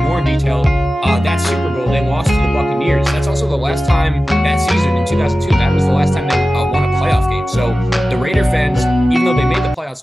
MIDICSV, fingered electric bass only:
0, 0, Header, 1, 2, 480
1, 0, Start_track
1, 0, Tempo, 809935
1, 1341, Time_signature, 4, 2, 24, 8
1, 5775, End_track
2, 0, Start_track
2, 0, Title_t, "Fingered electric bass"
2, 0, Program_c, 0, 33
2, 0, Note_on_c, 0, 35, 76
2, 98, Note_off_c, 0, 35, 0
2, 140, Note_on_c, 0, 37, 75
2, 534, Note_off_c, 0, 37, 0
2, 623, Note_on_c, 0, 41, 67
2, 1016, Note_off_c, 0, 41, 0
2, 1102, Note_on_c, 0, 35, 74
2, 1298, Note_off_c, 0, 35, 0
2, 1344, Note_on_c, 0, 37, 89
2, 1539, Note_off_c, 0, 37, 0
2, 1704, Note_on_c, 0, 37, 74
2, 2278, Note_off_c, 0, 37, 0
2, 2302, Note_on_c, 0, 37, 72
2, 2498, Note_off_c, 0, 37, 0
2, 2545, Note_on_c, 0, 39, 74
2, 2740, Note_off_c, 0, 39, 0
2, 2784, Note_on_c, 0, 41, 68
2, 2979, Note_off_c, 0, 41, 0
2, 3023, Note_on_c, 0, 29, 73
2, 3219, Note_off_c, 0, 29, 0
2, 3265, Note_on_c, 0, 30, 99
2, 3657, Note_off_c, 0, 30, 0
2, 3746, Note_on_c, 0, 29, 69
2, 3941, Note_off_c, 0, 29, 0
2, 3988, Note_on_c, 0, 30, 70
2, 4378, Note_off_c, 0, 30, 0
2, 4466, Note_on_c, 0, 34, 73
2, 4858, Note_off_c, 0, 34, 0
2, 4942, Note_on_c, 0, 35, 83
2, 5138, Note_off_c, 0, 35, 0
2, 5186, Note_on_c, 0, 35, 95
2, 5381, Note_off_c, 0, 35, 0
2, 5546, Note_on_c, 0, 35, 84
2, 5775, Note_off_c, 0, 35, 0
2, 5775, End_track
0, 0, End_of_file